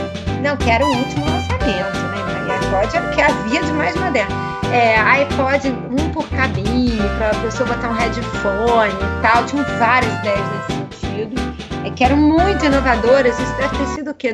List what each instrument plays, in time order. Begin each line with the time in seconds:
Already playing: upright bass F2, fiddle D5
0.15 snare
0.26 upright bass G2, hollow-body jazz guitar D3 F3 B3 D4 G4, brush sweep, kick, snare
0.60 upright bass E2, hollow-body jazz guitar D3 F3 B3 D4 G4, kick, snare, hi-hat pedal
0.82 fiddle B5
0.93 upright bass D2, hollow-body jazz guitar D3 F3 B3 D4 G4, fiddle G5, mid tom
1.16 fiddle G5, mid tom
1.26 upright bass F2, hollow-body jazz guitar D3 F3 B3 D4 G4, hi-hat pedal, high tom
1.49 floor tom
1.60 upright bass D2, hollow-body jazz guitar D3 F3 B3 D4 G4, fiddle D5, melodica D5 G5, brush sweep, kick, snare, crash
1.81 melodica D5 F5, fiddle D5
1.93 upright bass G1, hollow-body jazz guitar D3 F3 B3 D4 G4, kick, snare, hi-hat pedal
2.15 fiddle C5, melodica C5 E5, snare
2.26 upright bass B1, hollow-body jazz guitar D3 F3 B3 D4 G4, melodica D5 F5, fiddle D5, brush sweep, kick, snare
2.48 fiddle B4, melodica B4 D5, muted upright bass stroke
2.60 upright bass A1, hollow-body jazz guitar D3 F3 B3 D4 G4, kick, snare, hi-hat pedal
2.82 fiddle C5, melodica C5 E5, snare
2.94 upright bass B1, hollow-body jazz guitar D3 F3 B3 D4 G4, fiddle D5, melodica D5 F5, brush sweep, kick, snare
3.16 fiddle B4, melodica B4 D5
3.28 upright bass D2, hollow-body jazz guitar D3 F3 B3 D4 G4, melodica B4 D5, fiddle B4, kick, snare, hi-hat pedal
3.50 fiddle B4, melodica B4 D5, snare
3.61 upright bass F2, hollow-body jazz guitar D3 F3 B3 D4 G4, brush sweep, kick, snare
3.95 upright bass E2, hollow-body jazz guitar D3 F3 B3 D4 G4, melodica G4 B4, fiddle G4, kick, snare, hi-hat pedal
4.17 fiddle G4, melodica G4 B4, snare
4.29 upright bass G2, hollow-body jazz guitar D3 F3 B3 D4 G4, fiddle G4, melodica G4 B4, brush sweep, kick, snare
4.50 muted upright bass stroke
4.62 upright bass A2, hollow-body jazz guitar D3 F3 B3 D4 G4, fiddle B4, melodica B4 D5, kick, snare, hi-hat pedal
4.85 snare
4.96 upright bass G2, hollow-body jazz guitar D3 F3 B3 D4 G4, melodica F4 A4, fiddle F4, brush sweep, kick, snare
5.29 upright bass F2, hollow-body jazz guitar D3 F3 B3 D4 G4, kick, snare, hi-hat pedal
5.53 snare
5.63 upright bass D2, hollow-body jazz guitar D3 F3 B3 D4 G4, brush sweep, kick, snare
5.97 upright bass E2, hollow-body jazz guitar D3 F3 B3 D4 G4, kick, snare, hi-hat pedal
6.19 muted upright bass stroke, snare
6.30 upright bass F2, hollow-body jazz guitar D3 F3 B3 D4 G4
6.43 snare
6.54 mid tom
6.65 upright bass D2, hollow-body jazz guitar D3 F3 B3 D4 G4, snare, hi-hat pedal
6.87 kick, crash
6.98 upright bass C2, hollow-body jazz guitar C3 G3 A#3 E4 G4, melodica D5 F5, fiddle D5, brush sweep, kick, snare
7.20 melodica C5 E5, fiddle C5
7.31 upright bass A#1, hollow-body jazz guitar C3 G3 A#3 E4 G4, fiddle C5, melodica C5 E5, kick, snare, hi-hat pedal
7.54 melodica A#4 D5, fiddle A#4, snare
7.65 upright bass A1, hollow-body jazz guitar C3 G3 A#3 E4 G4, brush sweep, kick, snare
7.89 melodica C5 E5, fiddle C5
7.99 upright bass A#1, hollow-body jazz guitar C3 G3 A#3 E4 G4, kick, snare, hi-hat pedal
8.21 fiddle A4, melodica A4 C5, snare
8.33 upright bass C2, hollow-body jazz guitar C3 G3 A#3 E4 G4, melodica A#4 D5, fiddle A#4, brush sweep, kick, snare
8.67 upright bass D2, hollow-body jazz guitar C3 G3 A#3 E4 G4, melodica C5 E5, fiddle C5, kick, snare, hi-hat pedal
8.88 snare
9.00 upright bass E2, hollow-body jazz guitar C3 G3 A#3 E4 G4, melodica A#4 D5, fiddle A#4, brush sweep, kick, snare
9.22 melodica C5 E5, fiddle C5
9.34 upright bass F2, hollow-body jazz guitar C3 G3 A#3 E4 G4, kick, snare, hi-hat pedal
9.46 fiddle C5, melodica E5
9.56 melodica D5 F5, fiddle D5, snare
9.67 upright bass G2, hollow-body jazz guitar D3 F3 B3 D4 G4, brush sweep, kick, snare
10.01 upright bass G#2, hollow-body jazz guitar D3 F3 B3 D4 G4, fiddle F5, melodica F5 A5, kick, snare, hi-hat pedal
10.23 fiddle B4, melodica C5 E5, snare
10.35 upright bass A2, hollow-body jazz guitar D3 F3 B3 D4 G4, brush sweep, kick, snare
10.68 upright bass B2, hollow-body jazz guitar D3 F3 B3 D4 G4, kick, snare, hi-hat pedal
10.90 muted upright bass stroke, snare
11.03 upright bass G2, hollow-body jazz guitar D3 F3 B3 D4 G4, brush sweep, kick, snare
11.24 muted upright bass stroke
11.36 upright bass D2, hollow-body jazz guitar D3 F3 B3 D4 G4, kick, snare, hi-hat pedal
11.59 snare
11.70 upright bass F2, hollow-body jazz guitar D3 F3 B3 D4 G4, brush sweep, kick, snare
12.03 upright bass E2, hollow-body jazz guitar D3 F3 B3 D4 G4, kick, snare, hi-hat pedal
12.37 upright bass D2, hollow-body jazz guitar D3 A3 C4 F#4 A4, fiddle D5, melodica D5 F#5, brush sweep, kick, snare
12.59 fiddle C5, melodica C5 E5
12.70 upright bass C2, hollow-body jazz guitar D3 A3 C4 F#4 A4, kick, snare, hi-hat pedal
12.93 fiddle B4, melodica B4 D5, snare
13.04 upright bass B1, hollow-body jazz guitar D3 A3 C4 F#4 A4, fiddle D5, melodica D5 F#5, brush sweep, kick, snare
13.27 fiddle A4, melodica B4 D5
13.37 upright bass A1, hollow-body jazz guitar D3 A3 C4 F#4 A4, kick, snare, hi-hat pedal
13.60 melodica C5 E5, fiddle C5, snare
13.71 upright bass D2, hollow-body jazz guitar D3 A3 C4 F#4 A4, melodica F#4 B4, fiddle F#4, brush sweep, kick, snare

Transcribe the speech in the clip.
não, que era o último lançamento, né? Mas iPod era o que havia de mais moderno. É, iPod, um por cabine, para a pessoa botar um headphone e tal. Tinham várias ideias nesse sentido, é, que eram muito inovadoras. Isso deve ter sido o quê?